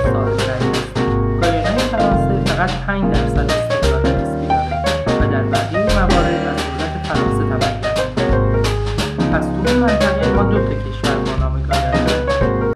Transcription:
0.04 1.03 G#1 medium
0.04 0.24 C3 medium
0.04 0.24 G#3 medium
0.04 0.24 A#3 medium
0.04 0.24 F#4 medium
0.04 0.25 C5 medium
0.04 brush sweep soft
0.04 kick soft
0.27 0.40 A#4 medium
0.38 0.92 C5 medium
0.38 snare medium
0.38 hi-hat pedal medium
0.60 0.72 C3 medium
0.60 0.72 G#3 medium
0.60 0.72 A#3 medium
0.60 0.73 F#4 medium
0.60 snare soft
0.73 snare medium
0.73 hi-hat pedal medium
0.95 1.40 C3 medium
0.95 1.40 G#3 medium
0.95 1.40 A#3 medium
0.95 1.41 F#4 medium
0.95 snare soft
1.07 2.07 G#1 medium
1.07 brush sweep soft
1.07 kick soft
1.42 1.64 F5 medium
1.42 snare medium
1.42 hi-hat pedal soft
1.64 1.77 D#5 medium
1.64 snare soft
1.76 1.99 C5 medium
1.76 snare medium
1.76 hi-hat pedal medium
1.98 2.43 D#3 medium
1.98 2.44 A3 medium
1.98 2.44 C4 medium
1.98 2.44 F4 medium
1.98 2.75 F5 medium
1.98 snare soft
2.12 3.10 F1 medium
2.12 brush sweep soft
2.12 kick soft
2.46 snare medium
2.46 hi-hat pedal medium
2.67 snare soft
3.02 3.47 C#3 medium
3.02 3.47 G#3 medium
3.02 3.47 A#3 medium
3.02 3.47 F4 medium
3.14 3.79 A#1 medium
3.14 brush sweep soft
3.14 kick soft
3.14 snare soft
3.36 kick soft
3.48 3.71 D#5 medium
3.48 snare medium
3.48 hi-hat pedal soft
3.70 3.82 C#5 medium
3.70 snare soft
3.82 4.14 C#2 medium
3.82 4.05 A#4 medium
3.82 snare medium
3.82 hi-hat pedal medium
4.04 4.49 D#3 medium
4.04 4.49 G3 medium
4.04 4.49 C#4 medium
4.04 4.49 F4 medium
4.04 4.17 C5 medium
4.04 snare soft
4.16 5.03 D#2 medium
4.16 brush sweep soft
4.16 kick soft
4.50 4.73 G5 medium
4.71 4.85 F5 medium
4.84 5.07 C#5 medium
4.84 snare medium
4.84 hi-hat pedal medium
5.06 5.51 C3 medium
5.06 5.52 G#3 medium
5.06 5.52 A#3 medium
5.06 5.52 F#4 medium
5.06 5.19 D#5 medium
5.06 muted upright bass stroke soft
5.06 snare soft
5.20 5.85 G#1 medium
5.20 brush sweep soft
5.20 kick soft
5.53 5.58 F5 medium
5.53 snare medium
5.53 hi-hat pedal soft
5.74 5.88 D#5 medium
5.87 6.20 F1 medium
5.87 6.08 C5 medium
5.87 snare medium
5.87 hi-hat pedal medium
6.09 6.55 D#3 medium
6.09 6.55 G3 medium
6.09 6.55 C#4 medium
6.09 6.55 F4 medium
6.09 7.08 G4 medium
6.09 snare medium
6.09 ride medium
6.23 7.09 D#2 medium
6.23 brush sweep soft
6.57 snare soft
6.57 hi-hat pedal medium
6.78 snare soft
7.03 snare soft
7.12 7.25 D#2 medium
7.12 7.58 C3 medium
7.12 7.58 G#3 medium
7.12 7.59 A#3 medium
7.12 7.59 F#4 medium
7.12 snare soft
7.26 8.25 G#1 medium
7.26 brush sweep soft
7.26 kick soft
7.61 7.66 F5 medium
7.61 snare medium
7.61 hi-hat pedal medium
7.82 7.96 D#5 medium
7.82 snare soft
7.96 8.03 C5 medium
7.96 snare medium
7.96 hi-hat pedal medium
8.17 8.61 C3 medium
8.17 8.61 G#3 medium
8.17 8.61 A#3 medium
8.17 8.61 F#4 medium
8.17 8.30 C#5 medium
8.17 snare soft
8.29 8.94 G#1 medium
8.29 8.53 C5 medium
8.29 brush sweep soft
8.29 kick soft
8.54 8.59 A#4 medium
8.64 9.16 G#4 medium
8.64 snare medium
8.64 hi-hat pedal medium
8.86 snare soft
8.97 9.29 D2 medium
8.97 snare medium
8.97 hi-hat pedal soft
9.18 9.63 C#3 medium
9.18 9.63 F3 medium
9.18 9.63 B3 medium
9.18 9.64 D#4 medium
9.18 snare soft
9.32 10.31 C#2 medium
9.32 brush sweep soft
9.32 kick soft
9.65 9.85 B4 medium
9.65 snare medium
9.65 hi-hat pedal medium
9.87 10.01 D#5 medium
9.87 snare soft
10.00 10.20 C#5 medium
10.00 snare medium
10.00 hi-hat pedal medium
10.21 10.67 C3 medium
10.21 10.67 G#3 medium
10.21 10.67 A#3 medium
10.21 10.67 F#4 medium
10.21 10.35 B4 medium
10.21 snare soft
10.34 11.34 G#1 medium
10.34 10.56 A#4 medium
10.34 brush sweep medium
10.34 kick soft
10.56 11.21 C5 medium
11.03 11.23 C3 medium
11.03 11.23 G#3 medium
11.03 11.23 A#3 soft
11.03 11.23 F#4 medium
11.03 snare medium
11.03 hi-hat pedal medium
11.25 snare soft
11.37 12.37 C#2 medium
11.37 brush sweep medium
11.37 kick soft
11.71 11.94 F5 medium
11.71 snare medium
11.71 hi-hat pedal medium
11.92 12.05 C#3 medium
11.92 12.05 F3 medium
11.92 12.05 B3 medium
11.92 12.05 D#4 medium
11.92 12.05 D#5 medium
11.92 snare soft
12.06 12.26 B4 medium
12.06 snare medium
12.06 hi-hat pedal medium
12.27 12.41 C#5 medium
12.27 snare soft
12.41 12.73 G#1 medium
12.41 12.73 C3 medium
12.41 12.73 G#3 medium
12.41 12.73 A#3 medium
12.41 12.73 F#4 medium
12.41 12.63 C5 medium
12.41 brush sweep soft
12.41 kick soft
12.61 12.73 A#4 medium

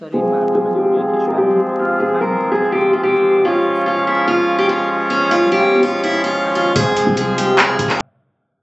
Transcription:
0.14 6.72 F3 medium
0.14 3.41 G#3 medium
0.14 3.41 C4 medium
0.14 0.53 G#4 loud
0.55 0.74 G#4 medium
0.76 0.95 G4 medium
0.96 1.26 G#4 medium
1.27 1.37 A#4 medium
1.38 1.57 G4 medium
1.79 1.98 F4 medium
2.00 2.19 G#4 medium
2.21 2.50 A#4 medium
2.52 2.70 G#4 medium
2.72 2.91 G4 medium
2.93 3.03 F4 medium
3.03 3.42 G4 medium
3.45 6.72 G#3 medium
3.45 6.72 C#4 medium
3.45 3.84 F4 loud
3.86 4.05 F4 medium
4.07 4.26 E4 medium
4.28 4.57 F4 medium
4.58 4.68 G4 medium
4.69 4.88 F4 medium
5.10 5.29 C#4 medium
5.31 5.50 F4 medium
5.52 5.81 G4 medium
5.83 6.02 F4 medium
6.03 6.22 E4 medium
6.24 6.53 F4 medium
6.55 6.74 F4 medium
6.76 7.06 F1 loud
6.76 8.01 F3 medium
6.76 8.01 G#3 medium
6.76 8.01 C4 medium
6.76 7.15 G#4 loud
6.76 kick loud
6.76 closed hi-hat medium
6.97 closed hi-hat medium
7.07 7.76 C2 loud
7.07 kick loud
7.17 7.36 G#4 medium
7.17 closed hi-hat medium
7.38 7.57 G4 medium
7.38 closed hi-hat medium
7.58 7.88 G#4 medium
7.58 clap loud
7.58 closed hi-hat medium
7.79 8.01 F1 loud
7.79 kick loud
7.79 closed hi-hat medium
7.90 7.99 A#4 medium
7.90 clap medium

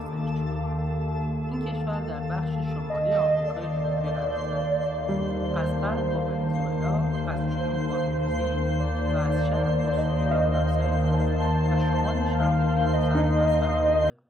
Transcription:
0.00 2.83 D#2 medium
0.00 14.10 D#3 medium
0.00 2.90 A#3 medium
0.00 1.89 D#4 medium
0.00 4.33 G4 medium
0.00 2.91 A4 medium
0.00 7.33 A4 medium
0.00 14.10 F5 medium
0.00 2.90 A5 medium
0.00 14.10 A5 medium
0.00 1.84 D6 medium
2.88 14.10 D#2 medium
2.88 14.10 C5 medium
2.88 3.48 D#5 loud
2.88 14.10 C6 medium
3.47 14.10 C5 medium
3.47 5.29 D5 loud
3.63 14.10 D#4 medium
5.09 8.91 G3 soft
5.27 7.03 C5 medium
7.60 8.81 C5 loud
8.80 9.99 D5 loud
9.97 10.86 D#5 loud
10.31 14.10 F5 soft
10.85 11.15 C5 medium
11.14 12.31 A5 loud
12.33 12.94 F5 loud
12.93 14.10 D#5 loud
13.15 14.10 D#4 medium

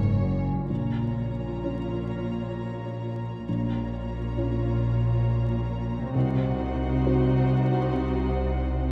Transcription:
0.00 0.44 F#1 medium
0.00 0.65 F#2 medium
0.00 0.74 F#2 medium
0.00 0.20 G#2 medium
0.00 0.73 C#3 soft
0.00 0.14 A#3 soft
0.00 0.30 C#4 soft
0.00 0.37 C#4 soft
0.00 0.65 A#4 soft
0.00 3.59 A#4 soft
0.00 0.45 C#5 medium
0.00 0.65 C#5 soft
0.05 0.65 C#5 soft
0.19 0.69 F#2 medium
0.38 0.56 C#4 soft
0.52 4.42 A#2 soft
0.57 4.47 C#4 soft
0.61 4.51 F4 soft
0.66 3.43 A#1 soft
0.66 1.61 A#1 soft
0.66 3.44 A#2 soft
0.66 3.43 A#3 soft
0.66 3.43 F4 soft
0.66 4.56 C#5 soft
0.66 3.43 C#5 soft
0.70 3.44 A#5 soft
1.64 3.44 C#4 soft
1.64 3.43 F4 soft
1.64 3.44 C#5 soft
3.46 6.10 A#1 soft
3.46 4.35 A#1 soft
3.46 6.11 A#2 soft
3.46 6.11 A#3 soft
3.46 6.11 F4 soft
3.46 6.11 C#5 soft
3.46 6.11 A#5 soft
4.38 6.11 C#4 soft
4.38 6.11 F4 soft
4.38 6.11 C#5 soft
5.97 8.91 C3 soft
6.01 8.91 C4 soft
6.06 8.91 F#4 soft
6.10 8.91 C2 medium
6.10 8.91 C3 medium
6.10 8.91 C5 soft
6.10 8.91 D#5 soft
6.10 8.91 F#5 medium
6.15 7.03 C2 soft
6.15 8.91 D#4 medium
6.15 8.91 F#4 medium
7.06 8.91 D#4 soft
7.06 8.91 F#4 soft
7.06 8.91 C5 soft

